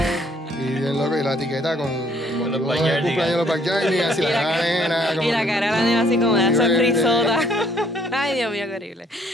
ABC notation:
X:1
M:6/8
L:1/8
Q:3/8=41
K:Ebdor
V:1 name="Steel-string acoustic guitar"
E, B, =G E G B, | E, B, =G E G B, | [B,,F,B,DF]6 |]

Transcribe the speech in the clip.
y bien loco y la etiqueta con el motivo del cumpleaños de los backyardigans así Y la, la cara nena, y la cara de la nena así como una sonrisota. Ay, Dios mío, qué horrible.